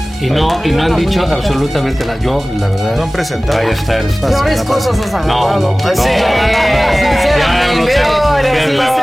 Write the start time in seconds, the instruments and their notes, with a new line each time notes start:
Already playing: 808-style bass C#2
0.04 closed hi-hat
0.08 closed hi-hat
0.13 violin section F#5, closed hi-hat
0.32 808-style bass C#2
0.41 808-style bass C#2, violin section G#5, kick
0.51 violin section G#5, clap, closed hi-hat
0.70 808-style bass C#2, kick, closed hi-hat
0.88 808-style bass C#2, violin section F#5, kick, closed hi-hat
0.98 cross-stick
1.07 808-style bass C#2, violin section G#5, kick, cross-stick, closed hi-hat
1.26 808-style bass F#1, violin section F#5, kick, closed hi-hat
1.45 808-style bass F#1, violin section G#5, kick, closed hi-hat
1.51 closed hi-hat
1.58 closed hi-hat
1.64 violin section F#5, closed hi-hat
1.70 closed hi-hat
1.77 closed hi-hat
1.92 808-style bass F#1, violin section E5, kick
2.02 clap, closed hi-hat
2.21 808-style bass F#1, violin section F#5, kick, closed hi-hat
2.39 closed hi-hat
2.59 closed hi-hat
2.77 violin section F#5, closed hi-hat
2.96 808-style bass G#1, violin section G#5, kick, open hi-hat
3.15 violin section F#5, closed hi-hat
3.34 808-style bass D#2
3.43 808-style bass G#2, violin section G#5, kick
3.53 violin section G#5, clap, closed hi-hat
3.71 808-style bass G#1, kick, closed hi-hat
3.78 closed hi-hat
3.84 closed hi-hat
3.90 808-style bass G#1, violin section D#5, kick, closed hi-hat
4.00 cross-stick
4.09 808-style bass C2, kick, cross-stick, closed hi-hat
4.15 closed hi-hat
4.22 closed hi-hat
4.28 808-style bass C#2, violin section F#5, kick, closed hi-hat
4.47 808-style bass G#2, violin section G#5, kick, closed hi-hat
4.53 closed hi-hat
4.60 closed hi-hat
4.66 violin section F#5, closed hi-hat
4.72 closed hi-hat
4.78 closed hi-hat
4.94 808-style bass C#2, violin section E5, kick
5.03 clap, closed hi-hat
5.22 808-style bass C#3, violin section F#5, kick, closed hi-hat
5.41 closed hi-hat
5.60 closed hi-hat
5.79 violin section F#5, closed hi-hat
5.98 808-style bass C#2, violin section G#5, kick, closed hi-hat
6.03 closed hi-hat
6.07 closed hi-hat
6.12 closed hi-hat
6.17 violin section F#5, closed hi-hat
6.36 808-style bass C#2
6.45 808-style bass C#2, violin section G#5, kick
6.54 violin section G#5, clap, closed hi-hat
6.73 808-style bass C#2, kick, closed hi-hat
6.92 808-style bass C#2, violin section F#5, kick, closed hi-hat
7.02 cross-stick
7.11 808-style bass C#2, violin section G#5, kick, closed hi-hat
7.30 808-style bass F#1, violin section F#5, kick, closed hi-hat
7.49 808-style bass F#1, violin section G#5, kick, closed hi-hat
7.55 closed hi-hat
7.61 closed hi-hat
7.68 violin section F#5, closed hi-hat
7.74 closed hi-hat
7.80 closed hi-hat
7.96 808-style bass F#1, violin section E5, kick
8.05 clap, closed hi-hat
8.24 808-style bass F#1, violin section F#5, kick, closed hi-hat
8.43 closed hi-hat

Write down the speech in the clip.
Y no, y no han dicho absolutamente nada. Yo, la verdad. No han presentado. Vaya a estar. Peores cosas has agarrado. No, no, no. Sé. peores,